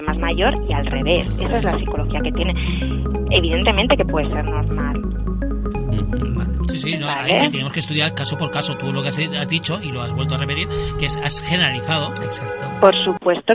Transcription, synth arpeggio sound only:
0.08 0.21 F#3 medium
0.22 0.29 C#4 medium
0.31 0.45 G#3 medium
0.46 0.53 G#3 medium
0.55 0.69 G#4 medium
0.69 0.76 G#2 loud
0.78 0.92 G#3 medium
0.93 0.97 B3 loud
1.02 1.14 G#3 loud
1.17 1.24 F#3 medium
1.40 1.49 F#3 medium
1.49 1.61 C#4 medium
1.64 1.72 G#3 medium
1.73 1.84 G#3 loud
1.88 1.96 G#4 medium
1.97 2.08 G#2 loud
2.11 2.20 G#3 medium
2.20 2.27 B3 loud
2.35 2.42 G#3 loud
2.44 2.55 F3 medium
2.67 2.81 F3 medium
2.82 2.89 C4 medium
2.91 3.04 G#3 medium
3.06 3.13 G#3 loud
3.15 3.29 G#4 medium
3.29 3.36 G#2 loud
3.38 3.52 G#3 medium
3.53 3.57 B3 loud
3.62 3.73 G#3 loud
3.76 3.84 F3 medium
4.00 4.09 F#3 medium
4.09 4.21 C#4 medium
4.24 4.32 G#3 medium
4.33 4.44 G#3 loud
4.47 4.56 G#4 medium
4.56 4.68 G#2 loud
4.71 4.80 G#3 medium
4.80 4.87 B3 loud
4.95 5.02 G#3 medium
5.04 5.15 F#3 medium
5.27 5.41 F#3 medium
5.42 5.49 C#4 medium
5.51 5.64 G#3 medium
5.66 5.73 G#3 loud
5.75 5.88 G#4 medium
5.89 5.96 G#2 loud
5.98 6.12 G#3 medium
6.13 6.17 B3 loud
6.22 6.33 G#3 loud
6.36 6.43 F3 medium
6.60 6.69 F3 medium
6.69 6.81 C4 medium
6.84 6.92 G#3 medium
6.93 7.00 D#4 medium
7.31 7.39 F3 medium
7.40 7.47 B3 loud
7.55 7.62 G#3 medium

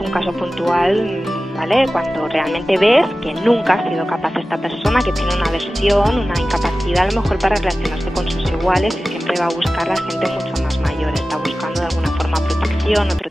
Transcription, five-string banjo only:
0.00 0.11 B3 medium
0.00 0.95 E4 soft
0.00 0.55 G4 medium
0.05 1.23 G3 medium
0.34 0.64 C4 medium
0.65 1.84 C4 medium
0.95 2.15 E4 medium
1.25 2.45 G3 medium
1.55 2.51 G4 medium
1.85 2.51 C4 medium
2.15 3.35 E4 medium
2.45 3.65 D3 medium
2.75 3.04 A3 medium
3.05 4.25 A3 medium
3.35 4.54 E4 medium
3.65 4.84 D3 medium
3.95 4.91 F#4 medium
4.25 5.44 A3 medium
4.55 4.91 E4 soft
4.85 6.04 D3 medium
4.85 7.24 G4 medium
5.45 5.74 A3 medium
5.75 6.64 A3 medium
6.05 7.24 D3 medium
6.35 7.75 B3 medium
6.65 6.94 A3 medium
6.95 7.31 A3 medium
7.25 8.45 E3 medium
7.25 9.64 G4 medium
7.85 8.14 B3 medium
8.15 9.03 B3 medium
8.45 9.64 E3 medium
8.75 9.71 D4 medium
9.05 9.34 B3 medium
9.35 9.71 B3 medium
9.64 10.84 E3 medium
9.64 12.05 G4 medium
10.25 10.54 C4 medium
10.55 11.44 C4 medium
10.85 12.05 E3 medium
11.15 12.55 E4 medium
11.45 11.74 C4 medium
11.75 12.11 C4 medium
12.05 13.19 D3 medium
12.05 13.19 F#4 medium
12.65 12.95 A3 medium
12.95 13.19 A3 medium

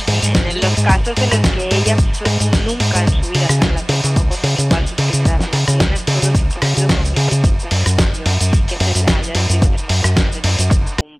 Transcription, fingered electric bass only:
0.08 0.20 G#2 loud
0.23 0.33 G#2 medium
0.35 0.47 G#1 medium
0.62 0.74 G#2 medium
0.77 0.87 G#2 medium
0.89 1.02 G#1 loud
1.17 1.29 G#2 medium
1.32 1.42 G#2 medium
1.44 1.56 G#1 medium
1.71 1.83 G#2 loud
1.86 1.96 G#2 medium
1.98 2.11 G#1 medium
2.13 muted fingered electric bass stroke soft
2.26 2.38 G#2 loud
2.40 2.51 G#2 loud
2.53 2.65 G#1 medium
2.80 2.92 G#2 medium
2.95 3.05 G#2 medium
3.07 3.20 C#2 medium
3.35 3.47 C#3 medium
3.49 3.60 C#3 medium
3.62 3.74 C#2 medium
3.89 4.01 C#3 loud
4.04 4.14 C#3 medium
4.16 4.29 C#2 medium
4.43 4.56 C#3 loud
4.58 4.69 C#3 medium
4.71 4.83 C#2 medium
4.98 5.11 C#3 medium
5.13 5.23 C#3 medium
5.25 5.38 C#2 loud
5.53 5.65 C#3 medium
5.68 5.78 C#3 loud
5.80 5.92 C#2 medium
6.07 6.20 C#3 loud
6.22 6.33 C#3 medium
6.35 6.47 C#2 medium
6.50 muted fingered electric bass stroke soft
6.62 6.74 C#3 medium
6.77 6.87 C#3 loud
6.89 7.12 C#2 medium
7.17 7.29 C#3 loud
7.32 7.42 C#3 medium
7.44 7.56 F#1 loud
7.71 7.83 F#2 medium
7.86 7.96 F#2 medium
7.98 8.11 F#1 medium
8.26 8.38 F#2 medium
8.41 8.51 F#2 medium
8.53 8.65 F#1 medium
8.80 8.93 F#2 loud
8.95 9.05 F#2 loud
9.08 9.20 F#1 medium
9.35 9.47 F#2 medium
9.50 9.60 F#2 medium
9.62 9.74 F#1 loud
9.89 10.02 F#2 medium
10.04 10.14 F#2 medium
10.17 10.29 F#1 medium
10.44 10.56 F#2 loud
10.59 10.69 F#2 medium
10.71 10.83 F#1 medium

